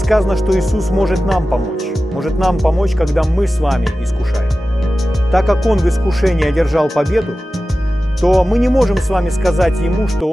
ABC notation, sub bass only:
X:1
M:4/4
L:1/16
Q:1/4=94
K:Bbm
V:1 name="Sub bass" clef=bass
A,,,3 A,,,6- A,,, z4 G,,,2 | B,,,3 B,,,6- B,,, B,,,6 | B,,,3 B,,,6- B,,, z6 | A,,,3 A,,,6- A,,, A,,,6 |]